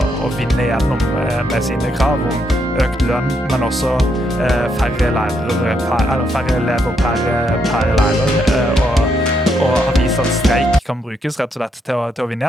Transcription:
0.00 slap bass G#1, tine electric piano G#2 C4 D#4 G4 G#4, tonewheel organ D#3 G3 C4, french horn section C4 C5, kick, crash
0.16 cross-stick
0.30 tonewheel organ C3 G3 A#3, closed hi-hat
0.49 slap bass C2, tine electric piano C4 D#4 G4 A#4, tonewheel organ C#4, kick, cross-stick, closed hi-hat
0.80 tonewheel organ D#4, kick, closed hi-hat
0.99 slap bass G1, tonewheel organ C3 G3 A#3 C4 D#4, tine electric piano C4 D#4 G4 A#4, kick, closed hi-hat
1.30 closed hi-hat
1.49 slap bass B1, tonewheel organ D#3 G3 C4, tine electric piano C4 D#4 G4 G#4, cross-stick, closed hi-hat
1.80 slap bass A#1, closed hi-hat
1.99 slap bass A1, tine electric piano A2 C4 D#4 F4 A4, tonewheel organ D#3 G3 A3 C4 D#4, french horn section D#4 F4 A4, kick, closed hi-hat
2.30 cross-stick, closed hi-hat
2.49 slap bass A#1, tine electric piano C4 D#4 F4 C5, tonewheel organ C4 F4, kick, cross-stick, closed hi-hat
2.80 kick, closed hi-hat
2.93 tonewheel organ E4
2.99 slap bass C2, tine electric piano C4 D#4 F4 A4, tonewheel organ C4 F4, kick, closed hi-hat
3.30 closed hi-hat
3.49 slap bass C2, tine electric piano C4 D#4 F4 C5, tonewheel organ C4 D#4, cross-stick, closed hi-hat
3.79 slap bass B1, closed hi-hat
3.98 slap bass A#1, tine electric piano A#2 A#3 C#4 F4 G#4, tonewheel organ C#3 F3 G#3 C4, french horn section C#3 F4 G#4 A#4, kick, closed hi-hat
4.14 cross-stick
4.30 cross-stick, closed hi-hat
4.48 slap bass C#2, tine electric piano A#3 C#4 F4 G#4, tonewheel organ C#4, kick, cross-stick, closed hi-hat
4.79 tonewheel organ D#4, kick, closed hi-hat
4.95 tine electric piano C#4 D#4, tonewheel organ F4
4.99 slap bass D#2, tine electric piano D#3 F4 G#4, tonewheel organ F3 G#3 A#3 C#4 D#4, french horn section D#4 D#5, kick, closed hi-hat
5.29 tonewheel organ C#4, closed hi-hat
5.48 slap bass F2, tonewheel organ F3 G#3 C4, tine electric piano C#4 D#4 F4 A#4, cross-stick, closed hi-hat
5.79 slap bass E2, closed hi-hat
5.98 slap bass D#2, tonewheel organ D#3 G#3 C4 D#4, tine electric piano D#3 G#3 C4 D#4 G#4, french horn section C4 C5, kick, closed hi-hat
6.29 cross-stick, closed hi-hat
6.48 slap bass F2, tine electric piano G#3 C4 D#4 F4, tonewheel organ G#3 C4 F4, kick, cross-stick, closed hi-hat
6.78 kick, closed hi-hat
6.97 slap bass D#2, tine electric piano D#3 A#3 C#4 D#4 G4, tonewheel organ F3 G3 A#3 C#4 F4, french horn section C#4 G4 A#4, kick, snare
7.15 snare
7.48 slap bass A#1, tine electric piano A#3 C#4 D#4 G4, tonewheel organ A#3 C#4 F4, recorder D#5, mid tom
7.64 snare
7.78 slap bass A1, recorder C5, floor tom
7.97 slap bass G#1, tine electric piano G#2 C4 D#4 G4 G#4 C5, tonewheel organ G#3 C4 D#4 G4 C5, kick, crash
8.13 snare
8.26 tine electric piano C4 D#4 G4 G#4 C5, snare, clap, ride bell
8.47 slap bass C2, tine electric piano C4 D#4 G4 G#4 C5, recorder C#5, kick, snare, ride bell
8.77 slap bass C#2, recorder D#5, kick, clap, ride bell
8.97 slap bass D#2, tine electric piano C4 D#4 G4 G#4 C5, recorder D#5, kick, ride bell
9.26 clap, ride bell
9.45 slap bass F2, tine electric piano C4 D#4 G4 G#4 C5, recorder C#5, snare, ride bell
9.51 recorder C5
9.76 slap bass A#1, clap, ride bell
9.94 slap bass A1, tine electric piano A2 C4 D#4 F4 A4 C5, tonewheel organ A3 C4 D#4 F4 C5, recorder D#5, kick, ride bell
10.10 snare
10.24 tine electric piano C4 D#4 F4 A4 C5, snare, clap, ride bell
10.44 slap bass C2, tine electric piano C4 D#4 F4 A4 C5, recorder F#5, kick, snare, ride bell
10.49 recorder F5
10.74 slap bass C#2, kick, clap, ride bell

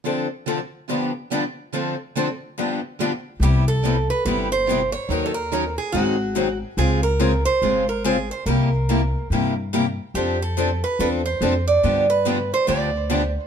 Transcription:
0.05 steel-string acoustic guitar D3 F3 C4 D4 A4
0.47 steel-string acoustic guitar D3 F3 C4 D4 A4
0.89 steel-string acoustic guitar G2 D3 F3 B3 D4 G4
1.31 steel-string acoustic guitar G2 D3 F3 B3 D4 G4
1.73 steel-string acoustic guitar D3 F3 C4 D4 A4
2.16 steel-string acoustic guitar D3 F3 C4 D4 A4
2.58 steel-string acoustic guitar G2 D3 F3 B3 D4 G4
3.00 steel-string acoustic guitar G2 D3 F3 B3 D4 G4
3.40 upright bass C2, steel-string acoustic guitar C3 G3 B3 G4
3.44 steel-string acoustic guitar E4 G4
3.68 steel-string acoustic guitar A4
3.85 steel-string acoustic guitar C3 G3 B3 E4 G4
4.10 steel-string acoustic guitar B4
4.25 upright bass G1, steel-string acoustic guitar C3 G3 B3 E4 G4 B4
4.52 steel-string acoustic guitar C5
4.69 steel-string acoustic guitar C3 G3 B3 E4 G4
4.92 steel-string acoustic guitar C#5
5.09 upright bass D#2, steel-string acoustic guitar D#3 F#3 C#4 D#4 A#4
5.26 steel-string acoustic guitar A4
5.34 steel-string acoustic guitar A#4
5.52 steel-string acoustic guitar D#3 F#3 C#4 D#4 A#4
5.78 steel-string acoustic guitar G#4
5.92 upright bass G#1, steel-string acoustic guitar D#3 F#3 C4 D#4 F#4 G#4
6.35 steel-string acoustic guitar D#3 F#3 C4 D#4 G#4
6.77 upright bass C#2, steel-string acoustic guitar C#3 G#3 C4 F4 G#4
7.03 steel-string acoustic guitar A#4
7.19 steel-string acoustic guitar C#3 G#3 C4 F4 G#4
7.45 steel-string acoustic guitar C5
7.62 upright bass G#1, steel-string acoustic guitar C#3 G#3 C4 F4 G#4
7.89 steel-string acoustic guitar A#4
8.04 steel-string acoustic guitar C#3 G#3 C4 F4 G#4
8.31 steel-string acoustic guitar C5
8.46 upright bass C2, steel-string acoustic guitar C3 G3 A#3 E4 G4 A#4
8.89 steel-string acoustic guitar C3 G3 A#3 E4 G4
9.30 upright bass G2, steel-string acoustic guitar C3 G3 A#3 E4 G4
9.73 steel-string acoustic guitar C3 G3 A#3 E4 G4
10.14 upright bass F2, steel-string acoustic guitar F3 C4 D4 G4 A4
10.42 steel-string acoustic guitar A4
10.57 steel-string acoustic guitar F3 C4 D4 A4
10.84 steel-string acoustic guitar B4
10.99 upright bass E2, steel-string acoustic guitar F3 C4 D4 A4 B4
11.26 steel-string acoustic guitar C5
11.41 upright bass F2, steel-string acoustic guitar F3 C4 D4 A4
11.68 steel-string acoustic guitar D5
11.83 upright bass G2, steel-string acoustic guitar D3 F3 B3 D4 G4
12.10 steel-string acoustic guitar B4
12.25 steel-string acoustic guitar D3 F3 B3 D4 G4
12.54 steel-string acoustic guitar C5
12.67 upright bass D2, steel-string acoustic guitar D3 F3 B3 D4 G4 D5
13.10 steel-string acoustic guitar D3 F3 B3 D4 G4
13.17 steel-string acoustic guitar C5

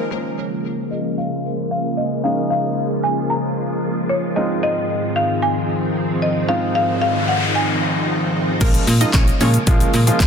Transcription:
Already playing: marimba C5
0.11 string machine C#3 F3 G#3 A#3 F4, grand piano G#3 A#3 C#4 F4, marimba C#5
0.38 marimba C#5
0.91 marimba D#5
1.18 marimba F5
1.71 marimba F5
1.97 marimba D#5
2.24 grand piano G#3 A#3 C#4 D#4, marimba F5
2.50 marimba F5
3.03 marimba G#5
3.30 marimba A#5
4.09 marimba C#5
4.36 string machine G#2 D#3 C4, grand piano G#3 C4 D#4 F4, marimba D#5
4.63 marimba D#5
5.16 marimba F5
5.42 marimba G#5
6.22 marimba D#5
6.48 grand piano G#3 C4 D#4 F4, string machine D#4, marimba F5, noise sweep
6.75 marimba F5
7.01 marimba F5
7.28 marimba F#5
7.55 marimba G#5
8.61 fm bass A#1, string machine C#3 F3 G#3 A#3 F4, grand piano F3 G#3 A#3 C#4 F4, synth pluck A#3 A#4, kick, closed hi-hat, crash, shaker
8.74 closed hi-hat, shaker
8.87 fm bass A#2, open hi-hat, shaker
9.01 grand piano F3 G#3 A#3 C#4 F4, synth pluck D#4 D#5, closed hi-hat, shaker
9.14 fm bass A#1, synth pluck C#4 C#5, kick, snare, clap, closed hi-hat, shaker
9.27 closed hi-hat, shaker
9.41 fm bass A#2, grand piano F3 G#3 A#3 C#4 F4, synth pluck C#4 C#5, open hi-hat, shaker
9.54 closed hi-hat, shaker
9.67 fm bass A#1, grand piano F3 G#3 A#3 C#4 F4, kick, closed hi-hat, shaker
9.80 closed hi-hat, shaker
9.94 fm bass A#2, open hi-hat, shaker
10.07 grand piano F3 G#3 A#3 C#4 F4, closed hi-hat, shaker
10.20 fm bass F#1, kick, snare, clap, closed hi-hat, shaker

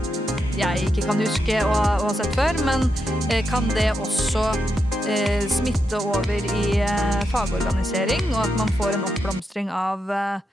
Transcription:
Already playing: ambient pad D#3 G#3 A#3 F4, synth keys C4 D#4 F4 G#4 C5
0.04 cabasa
0.14 cabasa
0.28 analog synth bass C2, synth keys C4 D#4 F4 G#4 C5, cabasa
0.38 finger snap, kick, cabasa
0.52 cabasa
0.62 synth keys C4 D#4 F4 G#4 C5, cabasa
0.77 cabasa
0.87 kick, cabasa
1.01 synth keys C4 D#4 F4 G#4 C5, cabasa
1.11 cabasa
1.26 synth keys C4 D#4 F4 G#4 C5, cabasa
1.35 analog synth bass D#1, finger snap, kick, cabasa
1.50 cabasa
1.60 analog synth bass C2, synth keys C4 D#4 G4 G#4 C5, cabasa
1.74 cabasa
1.84 analog synth bass G#1, ambient pad C4 G5, kick, cabasa
1.99 cabasa
2.09 cabasa
2.23 analog synth bass D#1, synth keys C4 D#4 G4 G#4 C5, cabasa
2.33 finger snap, kick, cabasa
2.48 cabasa
2.58 synth keys C4 D#4 G4 G#4 C5, cabasa
2.72 cabasa
2.82 analog synth bass D#1, kick, cabasa
2.96 cabasa
3.06 analog synth bass D#2, synth keys C4 D#4 G4 G#4 C5, cabasa
3.21 cabasa
3.31 analog synth bass G#1, finger snap, kick, cabasa
3.46 cabasa
3.56 cabasa
3.69 synth keys C4 D#4 G4 G#4 C5, cabasa
3.79 analog synth bass G#1, kick, cabasa
3.94 cabasa
4.04 cabasa
4.18 analog synth bass D#1, synth keys C4 D#4 G4 G#4 C5, cabasa
4.28 finger snap, kick, cabasa
4.43 cabasa
4.53 synth keys C4 D#4 G4 G#4 C5, cabasa
4.68 cabasa
4.77 kick, cabasa
4.91 synth keys C4 D#4 G4 G#4 C5, cabasa
5.02 cabasa
5.16 cabasa
5.26 finger snap, kick, cabasa
5.41 cabasa
5.50 analog synth bass D#1, synth keys C4 D#4 G4 G#4 C5, cabasa
5.65 analog synth bass D#1, cabasa
5.75 analog synth bass D#1, ambient pad D#3 G3 A#3 F4, kick, cabasa
5.90 cabasa
6.00 cabasa
6.14 analog synth bass A#1, synth keys A#3 D#4 F4 G4 A#4, cabasa
6.23 finger snap, kick, cabasa
6.38 cabasa
6.48 synth keys A#3 D#4 F4 G4 A#4, cabasa
6.63 cabasa
6.72 analog synth bass A#1, kick, cabasa
6.87 cabasa
6.97 analog synth bass A#1, synth keys A#3 D#4 F4 G4 A#4, cabasa
7.12 cabasa
7.21 analog synth bass D#1, finger snap, kick, cabasa
7.36 cabasa
7.46 cabasa
7.60 synth keys A#3 D#4 F4 G4 A#4, cabasa
7.70 analog synth bass D#1, kick, cabasa
7.85 cabasa
7.95 cabasa
8.09 analog synth bass A#1, synth keys A#3 D#4 F4 G4 A#4, cabasa
8.19 finger snap, kick, cabasa
8.34 cabasa
8.43 synth keys A#3 D#4 F4 G4 A#4, cabasa
8.58 cabasa
8.68 finger snap, kick, cabasa
8.82 synth keys A#3 D#4 F4 G4 A#4, cabasa
8.92 cabasa
9.07 synth keys A#3 D#4 F4 G4 A#4, cabasa
9.16 analog synth bass A#1, finger snap, kick, cabasa
9.31 cabasa

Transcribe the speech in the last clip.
jeg ikke kan huske å, å ha sett før. Men eh, kan det også eh, smitte over i eh, fagorganisering, og at man får en oppblomstring av